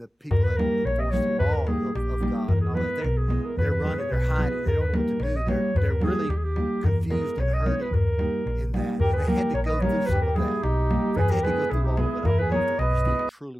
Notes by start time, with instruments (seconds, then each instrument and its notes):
0.31 fingered electric bass D#2, clarinet A#4, darbuka dum
0.44 clarinet B4
0.57 nylon-string guitar G3 A#3 D#4 G4, clarinet A#4, darbuka tek
0.85 fingered electric bass A#1, clarinet C#5, darbuka tek
0.98 clarinet D#5 E5, darbuka tek
1.11 nylon-string guitar G3 A#3 D#4 G4, clarinet C#5, darbuka tek
1.28 darbuka tek
1.39 fingered electric bass D#2, clarinet B4, darbuka dum
1.53 clarinet A#4
1.67 nylon-string guitar G3 A#3 D#4 G4, clarinet G#4, darbuka tek
1.95 fingered electric bass A#1, clarinet G4, darbuka tek
2.09 darbuka tek
2.20 nylon-string guitar G3 A#3 D#4 G4, darbuka tek
2.37 darbuka tek
2.48 fingered electric bass E2, clarinet A#4, darbuka dum
2.61 clarinet G#4
2.75 nylon-string guitar G#3 B3 E4 G#4, clarinet B4, darbuka tek
3.02 fingered electric bass B1, clarinet A#4, darbuka tek
3.17 clarinet G#4, darbuka tek
3.28 nylon-string guitar G#3 B3 E4 G#4, darbuka tek
3.44 clarinet A#4, darbuka tek
3.57 fingered electric bass E2, clarinet B4, darbuka dum
3.71 clarinet B4
3.84 nylon-string guitar G#3 B3 E4 G#4, darbuka tek
3.99 clarinet C#5, darbuka tek
4.11 fingered electric bass B1, clarinet B4, darbuka tek
4.27 darbuka tek
4.38 nylon-string guitar G#3 B3 E4 G#4, darbuka tek
4.66 fingered electric bass D#2, clarinet A#4, darbuka dum
4.81 clarinet B4
4.93 nylon-string guitar G3 A#3 D#4 G4, clarinet A#4, darbuka tek
5.20 fingered electric bass A#1, clarinet C#5, darbuka tek
5.34 clarinet D#5, darbuka tek
5.47 nylon-string guitar G3 A#3 D#4 G4, clarinet C#5, darbuka tek
5.62 darbuka tek
5.75 fingered electric bass D#2, clarinet B4, darbuka dum
5.90 clarinet A#4
6.00 nylon-string guitar G3 A#3 D#4 G4, clarinet G#4, darbuka tek
6.29 fingered electric bass D#2, clarinet G4, darbuka tek
6.37 clarinet G#4
6.43 clarinet G4, darbuka tek
6.56 nylon-string guitar G3 A#3 D#4 G4, darbuka tek
6.70 darbuka tek
6.84 fingered electric bass E2, clarinet A#4, darbuka dum
7.10 nylon-string guitar G#3 B3 E4 G#4, clarinet A#4, darbuka tek
7.37 fingered electric bass B1, clarinet C#5, darbuka tek
7.51 clarinet D#5, darbuka tek
7.65 nylon-string guitar G#3 B3 E4 G#4, clarinet C#5, darbuka tek
7.80 clarinet B4, darbuka tek
7.91 fingered electric bass D#2, clarinet A#4, darbuka dum
8.07 darbuka tek
8.18 nylon-string guitar G3 A#3 D#4 G4, darbuka tek
8.34 darbuka tek
8.46 fingered electric bass A#1, darbuka tek
8.74 nylon-string guitar G3 A#3 D#4 G4, darbuka tek
9.00 fingered electric bass D#2, accordion G4, clarinet A#4, darbuka dum
9.13 accordion G#4, clarinet B4
9.27 nylon-string guitar G3 A#3 D#4 G4, accordion G4, clarinet A#4, darbuka tek
9.53 fingered electric bass A#1, accordion A#4, clarinet C#5, darbuka tek
9.66 accordion B4, clarinet D#5, darbuka tek
9.80 nylon-string guitar G3 A#3 D#4 G4, accordion A#4, clarinet C#5, darbuka tek
9.96 darbuka tek
10.06 fingered electric bass D#2, clarinet B4, darbuka dum
10.11 accordion G4
10.22 accordion G4, clarinet A#4
10.35 nylon-string guitar G3 A#3 D#4 G4, accordion E4, clarinet G#4, darbuka tek
10.62 fingered electric bass B1, accordion D#4, clarinet G4, darbuka tek
10.77 darbuka tek
10.90 nylon-string guitar G3 A#3 D#4 G4, darbuka tek
11.05 darbuka tek
11.16 fingered electric bass E2, accordion G#4, clarinet B4, darbuka dum
11.30 accordion G4, clarinet A#4
11.44 nylon-string guitar G#3 B3 E4 G#4, accordion G#4, clarinet B4, darbuka tek
11.71 fingered electric bass B1, accordion E4, clarinet G#4, darbuka tek
11.84 accordion D#4, clarinet G4, darbuka tek
11.97 nylon-string guitar G#3 B3 E4 G#4, accordion E4, clarinet G#4, darbuka tek
12.12 darbuka tek
12.24 fingered electric bass E2, accordion E4, clarinet A#4, darbuka dum
12.39 accordion G#4, clarinet B4, darbuka tek
12.51 nylon-string guitar G#3 B3 E4 G#4, accordion A#4, clarinet C#5, darbuka tek
12.79 fingered electric bass B1, accordion B4, clarinet D#5, darbuka tek
12.91 darbuka dum
13.05 nylon-string guitar G#3 B3 E4 G#4, darbuka tek
13.19 darbuka tek